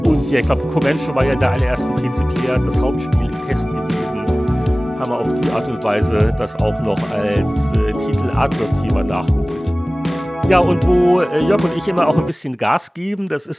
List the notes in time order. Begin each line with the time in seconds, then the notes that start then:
0.04 B1 A3 C#4 D4 F#4 B4 F#5 A5 D6, kick, closed hi-hat, crash, high conga
0.25 high conga
0.43 D2, closed hi-hat
0.64 high conga
0.82 snare, closed hi-hat, high conga
1.02 high conga
1.20 A1 A3 C#4 D4 F#4, closed hi-hat
1.40 F#2, closed hi-hat, high conga
1.59 kick, closed hi-hat, high conga
1.77 A3 C#4 D4 F#4, high conga
1.97 B2, closed hi-hat
2.17 D2, high conga
2.36 snare, closed hi-hat, high conga
2.56 B1, high conga
2.73 A3 B3 D4 F#4 A4 E5, kick, closed hi-hat
2.94 high conga
3.12 E1, kick, closed hi-hat, high conga
3.33 snare, high conga
3.51 A1, closed hi-hat
3.71 high conga
3.90 snare, closed hi-hat, high conga
4.10 high conga
4.27 D2 A3 B3 D4 F#4, closed hi-hat
4.48 B1, closed hi-hat, high conga
4.66 A3 B3 D4 F#4, kick, closed hi-hat, high conga
4.86 high conga
5.05 closed hi-hat
5.23 A3 B3 D4 F#4, high conga
5.43 snare, closed hi-hat, high conga
5.63 high conga
5.82 closed hi-hat
6.02 E2, high conga
6.20 F#1 A3 C#6, kick, closed hi-hat, high conga
6.40 high conga
6.59 A1, closed hi-hat
6.79 high conga
6.97 snare, closed hi-hat, high conga
7.18 high conga
7.35 E1 A3 C#4 E4 G#4, closed hi-hat
7.56 C#2, closed hi-hat, high conga
7.74 kick, closed hi-hat, high conga
7.93 A3 C#4 E4 G#4, high conga
8.13 F#2, closed hi-hat
8.33 A1, high conga
8.51 snare, closed hi-hat, high conga
8.71 F#1, high conga
8.88 B3 C#4 E4 G#4, kick, closed hi-hat
9.10 high conga
9.28 C#2 B4 E5 G#5 C#6, kick, closed hi-hat, high conga
9.48 snare, high conga
9.66 E2, closed hi-hat
9.87 high conga
10.05 snare, closed hi-hat, high conga
10.25 high conga
10.43 B1 B3 C#4 E4 G#4, kick, closed hi-hat
10.63 G#2, closed hi-hat, high conga
10.82 B3 C#4 E4 G#4, kick, closed hi-hat, high conga
11.02 high conga
11.21 closed hi-hat
11.40 B3 C#4 E4 G#4, high conga
11.59 snare, closed hi-hat, high conga
11.79 high conga
11.96 A3 C#4 D4 F#4, closed hi-hat
12.17 C#3, high conga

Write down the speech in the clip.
Und ja, ich glaube, Comanche war ja in der allerersten PC-Player das Hauptspiel im Test gewesen. Haben wir auf die Art und Weise das auch noch als äh, Titel-Artwork-Thema nachgeholt. Ja, und wo äh, Jörg und ich immer auch ein bisschen Gas geben, das ist